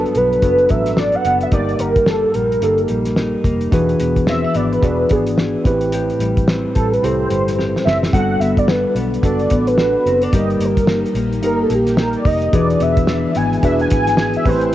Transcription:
Already playing: G2 F#3 B3 D4 F#4 A4 B4
0.06 closed hi-hat
0.15 B1 F#3 B4, closed hi-hat
0.33 closed hi-hat
0.42 F#1 B3 D4 F#4 A4 B4, kick, closed hi-hat
0.58 closed hi-hat
0.69 A1 F#3 E5, kick, closed hi-hat
0.86 snare, closed hi-hat
0.97 D4 D5, snare
1.12 F#5, closed hi-hat
1.25 F#1 B3, closed hi-hat
1.41 E5, closed hi-hat
1.51 G1 G2 A#3 D#4 G4 A#4 D5, kick, closed hi-hat
1.69 closed hi-hat
1.79 G1 G3 A#4, closed hi-hat
1.96 kick, closed hi-hat
2.06 A#3 A4, snare
2.34 A#1 G3 A#4, closed hi-hat
2.52 closed hi-hat
2.62 G1 A#3 D#4 G4 A4 A#4, closed hi-hat
2.78 closed hi-hat
2.88 A#1 G3, closed hi-hat
3.05 snare, closed hi-hat
3.16 D#4, snare
3.44 F1 A#3, kick, closed hi-hat
3.61 closed hi-hat
3.71 E1 E3 D4 F#4 G#4 B4, kick, closed hi-hat
3.89 closed hi-hat
4.00 E1 B3, closed hi-hat
4.16 kick, closed hi-hat
4.27 C4 E5, snare
4.44 D4
4.55 G#1 B3 D5, closed hi-hat
4.72 B4, closed hi-hat
4.81 E1 D4 F#4 G#4 B4 D5, kick, closed hi-hat
5.09 G#1 B3 G#4, kick, closed hi-hat
5.27 closed hi-hat
5.38 G#4, snare
5.64 A1 A2 C4 E4 G4 B4, kick, closed hi-hat
5.81 closed hi-hat
5.92 A2 G4, closed hi-hat
6.10 closed hi-hat
6.19 A1 G3, closed hi-hat
6.37 kick, closed hi-hat
6.48 C4, snare
6.74 A1 G3 A4, kick, closed hi-hat
6.92 B4, closed hi-hat
7.02 C2 C4 E4 G4 A4 C5, closed hi-hat
7.30 G1 G3, closed hi-hat
7.48 snare, closed hi-hat
7.58 G4, snare
7.76 snare
7.85 F#1 C4 E5, snare
8.03 snare
8.12 G1 G3 B3 D4 F#4 A4 F#5, kick, closed hi-hat
8.40 G1 B3 E5, closed hi-hat
8.57 D5, kick, closed hi-hat
8.68 D4 B4, snare
8.95 B1 B3, closed hi-hat
9.14 closed hi-hat
9.22 F#1 B3 D4 F#4 A4 D5, kick, closed hi-hat
9.39 closed hi-hat
9.50 A1 B3, kick, closed hi-hat
9.67 B4, closed hi-hat
9.78 F#4, snare
10.06 F#1 C4, closed hi-hat
10.22 D4 D5, closed hi-hat
10.32 G1 A#2 D#3 G3 A#3 D#4 G4 A#4 D#5, kick, closed hi-hat
10.50 closed hi-hat
10.57 G1 D5, closed hi-hat
10.62 A#3 A#4
10.77 kick, closed hi-hat
10.87 D#4, snare
11.06 closed hi-hat
11.14 A#1 A#3, closed hi-hat
11.32 closed hi-hat
11.42 G1 A#3 D#4 G4 A#4, closed hi-hat
11.46 A#4
11.62 A4
11.70 A#1 A#3, closed hi-hat
11.74 G4
11.87 snare, closed hi-hat
11.97 G4 A#4, snare
12.13 D5, closed hi-hat
12.25 F1 D#4 D#5, kick, open hi-hat
12.42 closed hi-hat
12.51 E1 E3 G#3 B3 D4 E4 F#4 G#4 B4 D5, kick, closed hi-hat
12.70 closed hi-hat
12.80 E1 B3 E5, closed hi-hat
12.97 kick, closed hi-hat
13.07 D4, snare
13.35 G#1 B3 G#5, closed hi-hat
13.53 closed hi-hat
13.63 E1 D4 F#4 G#4 B4 E5, kick, closed hi-hat
13.79 G#5, closed hi-hat
13.90 G#1 B3 G#5, kick, closed hi-hat
14.07 snare, closed hi-hat
14.17 G#4 G#5, snare
14.34 E5, closed hi-hat
14.44 A1 A2 C3 G3 A3 C4 E4 G4 B4, kick, open hi-hat
14.49 C5
14.61 closed hi-hat

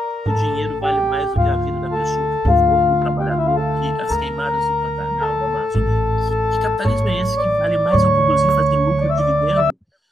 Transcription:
Already playing: A#4
0.26 A1 A4, darbuka dum
0.82 G4
1.36 D2 F4, darbuka dum
1.92 A4
2.45 D2 F4, darbuka dum
3.02 darbuka tek
3.19 G4
3.29 F4
3.37 E4
3.46 F4
3.56 A4
4.09 D2 A#4, darbuka tek
5.20 A4, darbuka ka
5.74 A1, darbuka dum
6.30 A4
6.84 A1 C#5, darbuka dum
7.37 D5
7.92 D2 C#5, darbuka dum
8.49 darbuka tek
9.01 D5, darbuka ka
9.10 E5
9.18 D5
9.57 E5, darbuka tek

